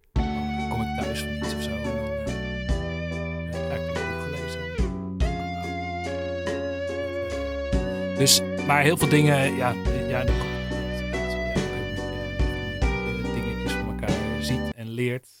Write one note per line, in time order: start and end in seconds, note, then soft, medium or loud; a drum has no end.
0.16 2.23 D2 medium
0.16 0.42 A3 medium
0.16 0.42 D4 medium
0.16 0.42 F#4 medium
0.16 kick medium
0.16 crash medium
0.20 1.05 F#5 medium
0.58 0.84 A3 medium
0.58 0.84 D4 medium
0.58 0.84 F#4 medium
0.58 closed hi-hat soft
1.00 1.26 A3 medium
1.00 1.26 D4 medium
1.00 1.26 F#4 medium
1.00 1.87 D5 medium
1.00 closed hi-hat medium
1.41 1.68 A3 medium
1.41 1.68 D4 medium
1.41 1.68 F#4 medium
1.41 cross-stick medium
1.41 closed hi-hat medium
1.84 2.10 A3 medium
1.84 2.10 D4 medium
1.84 2.11 F#4 medium
1.84 2.28 C#5 medium
1.84 closed hi-hat soft
2.26 2.66 B1 medium
2.26 2.52 A3 medium
2.26 2.52 D4 medium
2.26 2.52 F#4 medium
2.26 3.55 D5 medium
2.26 closed hi-hat medium
2.68 4.75 E2 medium
2.68 2.94 B3 medium
2.68 2.95 E4 medium
2.68 2.95 G4 medium
2.68 kick medium
2.68 closed hi-hat medium
3.10 3.36 B3 medium
3.10 3.37 E4 medium
3.10 3.37 G4 medium
3.10 closed hi-hat soft
3.53 3.79 B3 medium
3.53 3.79 E4 medium
3.53 3.79 G4 medium
3.53 3.88 C#5 medium
3.53 closed hi-hat medium
3.89 3.96 C#5 soft
3.95 4.21 B3 medium
3.95 4.21 E4 medium
3.95 4.21 G4 loud
3.95 4.86 B4 medium
3.95 cross-stick loud
3.95 closed hi-hat medium
4.36 4.63 E4 medium
4.36 4.63 G4 medium
4.36 closed hi-hat medium
4.78 5.18 F#2 medium
4.78 5.05 B3 medium
4.78 5.05 E4 medium
4.78 5.05 G4 medium
4.78 kick medium
4.78 closed hi-hat medium
5.20 7.31 F2 medium
5.20 5.40 G#3 medium
5.20 5.47 C#4 medium
5.20 5.47 F4 medium
5.20 5.47 G#4 medium
5.20 6.08 F5 medium
5.20 kick loud
5.20 closed hi-hat medium
5.41 6.24 G#3 soft
5.62 6.03 C#4 medium
5.62 5.89 C#4 medium
5.62 5.89 F4 medium
5.62 5.89 G#4 medium
5.62 closed hi-hat soft
5.83 7.08 F4 medium
6.04 6.87 C#4 medium
6.04 6.31 C#4 medium
6.04 6.31 F4 medium
6.04 6.31 G#4 medium
6.04 7.31 C#5 medium
6.04 closed hi-hat medium
6.25 6.44 G#3 medium
6.45 6.65 G#3 medium
6.45 6.73 C#4 medium
6.45 6.73 F4 medium
6.45 6.73 G#4 medium
6.45 cross-stick loud
6.45 closed hi-hat medium
6.66 7.50 G#3 medium
6.87 7.29 C#4 medium
6.87 7.15 C#4 medium
6.87 7.15 F4 medium
6.87 7.15 G#4 medium
6.87 closed hi-hat soft
7.09 7.81 F4 medium
7.30 7.71 C#2 medium
7.30 7.81 C#4 medium
7.30 7.57 C#4 medium
7.30 7.57 F4 medium
7.30 7.57 G#4 medium
7.30 8.59 C#5 medium
7.30 closed hi-hat medium
7.51 7.72 G#3 medium
7.72 8.96 F#2 medium
7.72 7.92 B3 medium
7.72 7.99 B3 medium
7.72 7.99 D4 medium
7.72 7.99 F#4 loud
7.72 kick medium
7.72 closed hi-hat medium
8.15 8.42 B3 medium
8.15 8.56 D4 medium
8.15 8.42 D4 medium
8.15 8.42 F#4 medium
8.15 closed hi-hat soft
8.36 9.63 F#4 medium
8.57 8.84 B3 medium
8.57 9.09 D4 medium
8.57 8.84 D4 medium
8.57 8.84 F#4 medium
8.57 8.70 D5 medium
8.57 closed hi-hat medium
8.79 9.00 B3 medium
9.00 9.82 F#2 medium
9.00 9.20 A#3 medium
9.00 9.26 A#3 medium
9.00 9.26 C#4 medium
9.00 9.26 F#4 loud
9.00 9.93 A#4 medium
9.00 cross-stick loud
9.00 closed hi-hat medium
9.21 10.06 A#3 soft
9.42 9.69 A#3 medium
9.42 9.84 C#4 medium
9.42 9.69 C#4 medium
9.42 9.69 F#4 medium
9.42 closed hi-hat soft
9.64 11.13 F#4 medium
9.85 10.25 F#1 medium
9.85 10.12 A#3 medium
9.85 10.36 C#4 medium
9.85 10.12 C#4 medium
9.85 10.12 F#4 medium
9.85 10.29 C#5 medium
9.85 kick medium
9.85 closed hi-hat medium
10.07 10.36 A#3 medium
10.28 11.51 B1 loud
10.28 10.54 B3 medium
10.28 10.54 D4 medium
10.28 10.54 F#4 loud
10.28 11.13 D5 medium
10.28 kick loud
10.28 crash medium
10.70 10.96 B3 medium
10.70 10.96 D4 medium
10.70 11.54 D4 medium
10.70 10.97 F#4 medium
10.70 closed hi-hat soft
11.13 11.39 B3 medium
11.13 11.39 D4 medium
11.13 12.90 F#4 medium
11.13 11.39 F#4 medium
11.13 11.56 E5 medium
11.13 snare soft
11.13 closed hi-hat medium
11.55 12.78 F#1 medium
11.55 11.81 B3 medium
11.55 12.39 D4 medium
11.55 11.81 D4 medium
11.55 11.81 F#4 loud
11.55 12.39 D5 loud
11.55 snare loud
11.55 closed hi-hat medium
11.96 12.23 B3 medium
11.96 12.82 B3 medium
11.96 12.23 D4 medium
11.96 12.23 F#4 medium
11.96 closed hi-hat soft
12.39 12.65 B3 medium
12.39 13.23 D4 medium
12.39 12.65 D4 medium
12.39 12.65 F#4 medium
12.39 12.83 D5 loud
12.39 kick medium
12.39 closed hi-hat medium
12.81 14.04 B1 medium
12.81 13.07 B3 medium
12.81 14.49 B3 medium
12.81 13.07 D4 medium
12.81 13.07 G4 loud
12.81 13.67 A#4 medium
12.81 kick medium
12.81 closed hi-hat medium
13.24 13.49 B3 medium
13.24 14.06 D4 medium
13.24 13.49 D4 medium
13.24 13.49 G4 medium
13.24 closed hi-hat soft
13.65 13.91 B3 medium
13.65 13.91 D4 medium
13.65 14.72 G4 medium
13.65 13.91 G4 medium
13.65 13.79 B4 medium
13.65 snare soft
13.65 closed hi-hat soft
14.07 14.72 D2 medium
14.07 14.33 B3 loud
14.07 14.72 D4 medium
14.07 14.33 D4 medium
14.07 14.33 G4 loud
14.07 14.72 D5 medium
14.07 snare loud
14.07 closed hi-hat medium
14.49 14.72 B3 medium
14.49 14.72 D4 medium
14.49 14.72 G4 medium
14.49 closed hi-hat medium